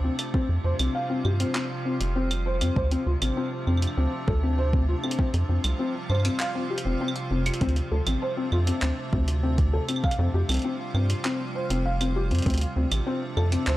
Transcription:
Already playing: D2 C3 F3 A3 D4
0.04 C4
0.19 closed hi-hat, claves
0.34 C3 G3 C4 F4, kick
0.49 F2
0.64 F2 C5
0.79 C2 C4, closed hi-hat, claves
0.95 F5
1.10 C4
1.25 G2 G4, claves
1.40 C4, closed hi-hat
1.55 C4, clap
1.85 C4
2.00 F1, closed hi-hat
2.16 C4
2.31 closed hi-hat, claves
2.46 C5
2.61 F2 C4, closed hi-hat, claves
2.76 D2 C3 A3 D4 C5, kick
2.91 C4, closed hi-hat
3.06 D2 F4
3.22 A1 C4, closed hi-hat, claves
3.37 C4
3.67 F2 C4, claves
3.77 claves
3.82 closed hi-hat
3.87 claves
3.97 D2 C4
4.28 D2 A4, kick
4.43 C4
4.58 C5
4.73 C4, kick
4.88 F4
5.03 C4, claves
5.11 closed hi-hat
5.19 G3 C4 F4, kick
5.34 F2, closed hi-hat
5.49 F2 C4
5.64 C2, closed hi-hat, claves
5.79 C4
6.09 G2 C5, claves
6.15 claves
6.20 claves
6.25 C4, closed hi-hat, claves
6.30 claves
6.35 claves
6.40 F5, clap
6.55 C4
6.70 G4
6.78 closed hi-hat
6.85 F1 C4
7.01 C4
7.08 claves
7.16 closed hi-hat
7.31 F1 C4
7.46 closed hi-hat, claves
7.54 closed hi-hat
7.61 D2 A3 C4 D4, kick, closed hi-hat
7.69 closed hi-hat
7.76 closed hi-hat
7.91 D2 A4
8.07 A1 C4, closed hi-hat, claves
8.22 C5
8.37 C4
8.52 F2 F4, claves
8.67 C4, closed hi-hat
8.82 D2 C4, clap
9.13 D2 C4, kick
9.28 closed hi-hat
9.43 C4
9.58 kick, closed hi-hat
9.73 A4
9.89 C4, closed hi-hat, claves
9.96 claves
10.04 G3 F4 F5, kick, claves
10.11 closed hi-hat, claves
10.19 F2 C4
10.34 F2 G4
10.49 C2 C4, closed hi-hat, claves
10.52 closed hi-hat
10.54 closed hi-hat
10.57 closed hi-hat
10.59 closed hi-hat
10.62 C4, closed hi-hat
10.94 G2 C4, claves
11.10 closed hi-hat
11.25 C4, clap
11.55 C5
11.70 F1 C4, closed hi-hat
11.85 F5
12.01 C4, closed hi-hat, claves
12.16 G4
12.31 F2 C4, closed hi-hat
12.35 closed hi-hat
12.39 closed hi-hat
12.42 D2 C3 F3 A3 C4 D4, kick, closed hi-hat
12.46 closed hi-hat
12.50 closed hi-hat
12.54 closed hi-hat
12.58 closed hi-hat
12.61 closed hi-hat
12.76 D2 C4
12.91 A1, closed hi-hat, claves
13.07 C4
13.37 F2 A4, claves
13.52 C4, closed hi-hat
13.67 D2 C5, clap

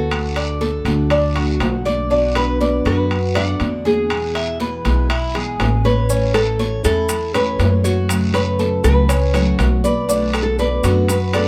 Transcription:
Already playing: D2 C#4 E4 F#4 A4
0.10 D3 A3 D4 F#4, high conga, high timbale, long guiro
0.36 D5, high conga, high timbale
0.61 A4, high conga, short guiro
0.85 D2 A3 D4 F#4, high conga, high timbale, short guiro
1.10 D4, muted steel-string acoustic guitar stroke, high conga, high timbale, long guiro
1.35 A3 D4 F#4, high conga, high timbale
1.60 B1 D3 A3 D4 F#4, high conga, high timbale, low timbale, short guiro
1.85 D5, high conga, short guiro
2.10 B2 D3 B3 D4 F#4, high conga, long guiro
2.35 B4, high conga, high timbale
2.61 D5, high conga, short guiro
2.85 F#2 D3 B3 D4 F#4 B4, high conga, high timbale, short guiro
3.10 muted steel-string acoustic guitar stroke, high conga, high timbale, long guiro
3.35 D3 B3 D4 F#4 D5 F#5, high conga, high timbale
3.60 E2 D3 B3 D4 F#4, high conga, high timbale, short guiro
3.85 G#4, high conga, short guiro
4.10 B2 E3 G#3 B3 E4, high conga, high timbale, long guiro
4.35 E5, high conga, high timbale
4.60 B4, high conga, short guiro
4.85 B1 E3 G#3 B3 E4, high conga, high timbale, short guiro
5.10 E4, muted steel-string acoustic guitar stroke, high timbale, long guiro
5.34 E3 G#3 B3 E4 G#4, high conga, high timbale
5.59 A1 E3 G#3 B3 E4, high conga, high timbale, low timbale, short guiro
5.84 B4 C#5, high conga, short guiro
6.09 E3 A3 C#4 E4, long guiro, maracas
6.34 A4, high conga, high timbale, maracas
6.59 C#5, high conga, short guiro, maracas
6.83 E2 A3 C#4 E4 A4, high conga, high timbale, short guiro, maracas
7.09 muted steel-string acoustic guitar stroke, high conga, high timbale, long guiro, maracas
7.34 A3 C#4 E4 B4 C#5, high conga, high timbale, maracas
7.59 F#2 E3 A3 C#4 E4, high conga, high timbale, low timbale, short guiro, maracas
7.84 F#4 C#5, high conga, short guiro, maracas
8.09 C#3 F#3 A3 C#4 F#4, high timbale, long guiro, maracas
8.34 B4 C#5, high conga, high timbale, maracas
8.59 A4, high conga, short guiro, maracas
8.83 C#2 F#3 A3 C#4 F#4 B4, high conga, high timbale, short guiro, maracas
9.09 C#4, muted steel-string acoustic guitar stroke, high conga, high timbale, long guiro, maracas
9.33 F#3 A3 C#4 F#4 C#5, high conga, high timbale, maracas
9.58 B1 F#3 C#4 F#4, high conga, high timbale, low timbale, short guiro, maracas
9.84 B4 D5, high conga, short guiro, maracas
10.08 B2 D3 A3 B3 D4 F#4, high conga, long guiro, maracas
10.34 A4, high conga, high timbale, maracas
10.43 A4
10.59 B4 D5, high conga, short guiro, maracas
10.83 F#2 D3 A3 B3 F#4, high conga, high timbale, short guiro, maracas
11.08 B4, muted steel-string acoustic guitar stroke, high conga, high timbale, long guiro, maracas
11.33 D3 A3 B3 F#4 A4 D5, high conga, high timbale, maracas

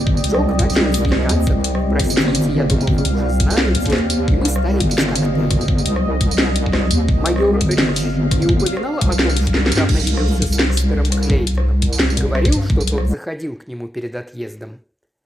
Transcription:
Already playing: G1 C4 G4 D5 D#5
0.07 kick
0.17 tambourine
0.24 C2, closed hi-hat
0.34 cross-stick
0.59 kick, closed hi-hat
0.70 tambourine
0.76 snare
0.94 closed hi-hat
1.05 kick
1.12 cross-stick, snare
1.29 D#2, closed hi-hat, tambourine
1.47 C2, kick
1.56 F5
1.64 closed hi-hat
1.75 cross-stick
2.00 G1, kick, closed hi-hat
2.10 tambourine
2.17 snare
2.28 cross-stick
2.35 closed hi-hat, tambourine
2.70 kick, cross-stick, closed hi-hat
2.81 tambourine
2.87 kick
2.98 tambourine
3.05 C2, closed hi-hat
3.40 kick, closed hi-hat
3.50 tambourine
3.58 snare
3.75 D#2, closed hi-hat
3.85 kick, closed hi-hat
3.90 cross-stick, snare, closed hi-hat
3.92 closed hi-hat
3.96 closed hi-hat
3.98 closed hi-hat
4.10 closed hi-hat, tambourine
4.28 C2, kick
4.38 D#5
4.45 closed hi-hat
4.56 cross-stick
4.80 G1, kick, closed hi-hat
4.91 tambourine
4.98 snare
5.08 cross-stick
5.15 closed hi-hat, tambourine
5.51 kick, cross-stick, closed hi-hat
5.61 tambourine
5.68 kick
5.78 tambourine
5.85 C2, closed hi-hat
5.96 cross-stick
6.21 kick, closed hi-hat
6.31 tambourine
6.38 snare
6.56 closed hi-hat
6.66 kick
6.73 cross-stick, snare
6.91 D#2, closed hi-hat, tambourine
7.08 C2, kick
7.19 F5
7.26 closed hi-hat
7.36 cross-stick
7.38 cross-stick
7.40 cross-stick
7.42 cross-stick
7.45 cross-stick
7.48 cross-stick
7.51 cross-stick
7.61 G1, kick, closed hi-hat
7.71 tambourine
7.78 snare
7.89 cross-stick
7.96 closed hi-hat, tambourine
8.31 kick, cross-stick, closed hi-hat
8.42 tambourine
8.49 kick
8.60 tambourine
8.66 closed hi-hat
8.77 cross-stick
9.01 C2, kick, closed hi-hat
9.12 tambourine
9.19 snare
9.29 tambourine
9.37 closed hi-hat
9.47 kick, closed hi-hat
9.54 snare
9.66 snare
9.72 G2, closed hi-hat, tambourine
9.75 snare, tambourine
9.77 tambourine
9.89 C2, kick, crash
10.00 tambourine
10.07 closed hi-hat
10.17 cross-stick
10.42 C2, kick, closed hi-hat
10.52 tambourine
10.59 snare
10.70 cross-stick
10.77 closed hi-hat, tambourine
10.95 C2
11.05 closed hi-hat
11.12 cross-stick, closed hi-hat
11.23 tambourine
11.30 kick
11.47 closed hi-hat
11.58 cross-stick
11.82 kick, closed hi-hat
11.93 tambourine
11.99 C2, snare
12.10 tambourine
12.17 kick, closed hi-hat
12.35 cross-stick
12.45 kick, closed hi-hat
12.52 G2, closed hi-hat, tambourine
12.70 C2, kick
12.80 tambourine
12.87 closed hi-hat
12.98 cross-stick

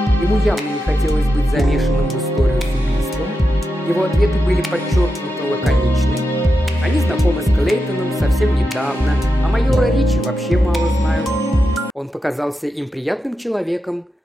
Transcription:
Already playing: G#3 C4 D#4 G4 C5 C6
0.07 G#1, kick
0.57 finger snap, closed hi-hat
0.86 G#1
1.08 F1, closed hi-hat
1.55 D#3 G3 C#4 D#4, kick
1.59 D#1 F4 G4, closed hi-hat
1.64 C5
2.10 closed hi-hat
2.38 F1, kick
2.61 finger snap, closed hi-hat
3.13 G1, closed hi-hat
3.40 G1, kick
3.63 closed hi-hat
4.13 A#1, kick
4.64 finger snap, closed hi-hat
4.92 kick
5.15 closed hi-hat
5.62 C3 A#3, kick, closed hi-hat
5.66 C2 D#4
5.71 C5
6.17 closed hi-hat
6.45 D#2, kick
6.68 finger snap, closed hi-hat
7.19 C#2, kick, closed hi-hat
7.46 C#2, kick
7.69 C4, finger snap, closed hi-hat
8.20 C2, kick
8.71 finger snap, closed hi-hat
8.99 C2
9.22 G#1, closed hi-hat
9.69 A#2 G#3, kick, closed hi-hat
9.73 A#1 G#3 A#3 C#4 D#4
9.77 C5
10.24 closed hi-hat
10.51 C2, kick
10.74 A#5, finger snap, closed hi-hat
11.26 C#2 C6, closed hi-hat
11.53 C#2, kick
11.76 F6, closed hi-hat

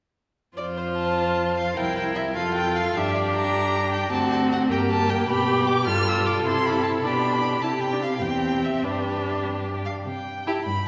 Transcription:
0.56 F2 F4 C5 D5
0.77 C5
0.98 A5
1.58 F5
1.77 C2 E4 A#4 G5
1.96 G5
2.15 E5
2.35 F2 F4 A4 F5
2.55 G5
2.76 F5
2.95 G2 D4 G4 E5
3.15 D5
3.36 A#5
3.93 G5
4.12 D2 C4 F#4 A5
4.32 A5
4.53 F#5
4.69 G2 A#3 G4 G5
4.90 A5
5.10 G5
5.28 B2 G4 B5
5.68 D6
5.86 G2 F4 A4 F6
6.08 E6
6.26 D6
6.45 C3 E4 C6
6.66 B5
6.84 A5
7.02 B2 D4 G4 B5
7.62 C3 E4 G4 A5
7.82 G5
7.93 D4
8.03 F5
8.22 E2 C4 G4 G5
8.64 E5
8.84 G2 D4 G4 B4
8.91 C5
8.97 B4
9.85 F5
10.06 C3 G5
10.47 E4 G4 A5
10.66 G2 B5

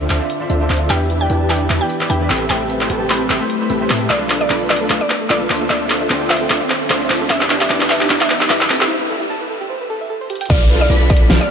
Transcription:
Already playing: D3 C4 F4 E5, riser
0.10 D2 D4 F4 A4 C5 E5, clap, closed hi-hat
0.20 D3 D4 F4 C5 E5
0.30 closed hi-hat
0.40 D3 D4 F4 C5 E5
0.50 D2 D4 F4 A4 C5 E5, closed hi-hat
0.60 D3 D4 F4 C5 E5
0.70 D2 D4 F4 A4 C5 E5, clap, closed hi-hat
0.73 closed hi-hat
0.76 closed hi-hat
0.89 E2 E3 B3 D4 E4 G4 B4 D5 E5 G5, clap, closed hi-hat
1.10 closed hi-hat
1.20 E3 E4 G4 B4 D5 G5
1.30 E2 D4 E4 G4 B4 A5, closed hi-hat
1.49 E3 E4 G4 B4 D5 G5, clap, closed hi-hat
1.54 closed hi-hat
1.56 closed hi-hat
1.70 E2 D4 E4 G4 B4 E5, clap, closed hi-hat
1.80 E3 E4 G4 B4 D5 G5
1.90 closed hi-hat
2.00 E3 E4 G4 B4 D5, clap
2.10 E2 D4 E4 G4 B4 E5 G5, closed hi-hat
2.20 E3 E4 G4 B4 D5
2.30 A1 A3 C4 G4 A4 B4 E5, clap, closed hi-hat
2.34 closed hi-hat
2.37 closed hi-hat
2.49 A1 A3 C4 E4 G4 A4 B4 C5 E5 G5, clap, closed hi-hat
2.70 closed hi-hat
2.80 A3 E4 G4 B4 C5, clap
2.90 A1 C4 G4 A4 B4 A5, closed hi-hat
3.09 A3 E4 G4 B4 C5 B5, clap, closed hi-hat
3.13 closed hi-hat
3.16 closed hi-hat
3.30 A1 C4 G4 A4 B4 E5, clap, closed hi-hat
3.40 A3 E4 G4 B4 C5
3.50 closed hi-hat
3.60 A3 E4 G4 B4 C5
3.70 A1 C4 G4 A4 B4 E5, closed hi-hat
3.80 A3 E4 G4 B4 C5
3.90 A2 C4 G4 A4 B4 E5, clap, closed hi-hat
3.93 closed hi-hat
3.96 closed hi-hat
4.10 B1 B3 D4 F4 A4 B4 D5 F5, clap, closed hi-hat
4.21 D5
4.30 B4, clap, closed hi-hat
4.41 A4 D5
4.50 B1 D4 F4 A4 B4 B5 D6, clap, closed hi-hat
4.61 D5
4.70 B4 D5, clap, closed hi-hat
4.73 closed hi-hat
4.76 closed hi-hat
4.81 A4
4.90 B1 D4 F4 A4 B4 F5, clap, closed hi-hat
5.01 D5
5.10 B4, clap, closed hi-hat
5.21 A4
5.30 B1 D4 F4 A4 B4 D5 F5 D6, clap, closed hi-hat
5.41 D5
5.50 D2 D3 C4 D4 F4 A4 C5 E5, clap, closed hi-hat, open hi-hat
5.57 closed hi-hat
5.61 A4
5.70 D2 D4 F4 A4 C5 D5 E5, clap, closed hi-hat
5.81 D5
5.90 C5, clap, closed hi-hat
6.01 A4
6.10 D2 D4 F4 A4 C5 G5 C6, clap, closed hi-hat
6.21 D5
6.30 C5 E5, clap, closed hi-hat
6.34 closed hi-hat
6.37 closed hi-hat
6.41 A4
6.50 D2 D4 F4 A4 C5 E5, clap, closed hi-hat
6.61 D5
6.70 C5, clap, closed hi-hat
6.81 A4
6.90 D2 D4 F4 A4 C5 E5 C6, clap, closed hi-hat
7.01 D5
7.10 D2 D4 F4 A4 C5 E5, clap, closed hi-hat, open hi-hat
7.17 closed hi-hat
7.21 A4
7.30 E2 E3 B3 D4 E4 G4 B4 E5, clap, closed hi-hat
7.41 D5, clap
7.50 B4, clap, closed hi-hat
7.61 G4 E5, clap
7.70 E2 D4 E4 G4 B4 A5 D6, clap, closed hi-hat
7.81 D5, clap
7.90 B4 E5, clap, closed hi-hat
7.93 closed hi-hat
7.96 closed hi-hat
8.01 G4, clap
8.10 E2 D4 E4 G4 B4 E5, clap, closed hi-hat
8.21 D5 E5, clap
8.30 B4, clap, closed hi-hat
8.41 G4, clap
8.50 E2 D4 E4 G4 B4 E5 D6, clap, closed hi-hat
8.61 D5, clap
8.70 A1 A3 C4 G4 A4 B4 E5, clap, closed hi-hat, open hi-hat
8.76 closed hi-hat
8.81 G4, clap
8.90 C5
9.01 B4
9.10 A4
9.21 G4
9.30 A5
9.41 B4
9.50 A4
9.61 G4
9.70 C5
9.81 B4
9.90 A4
10.01 E5
10.10 A4
10.21 C5
10.30 G4, closed hi-hat
10.35 closed hi-hat
10.41 G5, closed hi-hat
10.45 closed hi-hat
10.50 B1 D4 F4 A4 B4 D5 F5 F6, kick, closed hi-hat, crash, downlifter
10.61 D5
10.70 B4, closed hi-hat
10.81 A4 D5
10.90 B1 D4 F4 A4 B4 B5 D6 B6, closed hi-hat
11.01 D5
11.10 B4 D5, kick, closed hi-hat, open hi-hat
11.17 closed hi-hat
11.21 A4
11.30 B1 D4 F4 A4 B4 F5 F6, snare, closed hi-hat
11.41 D5

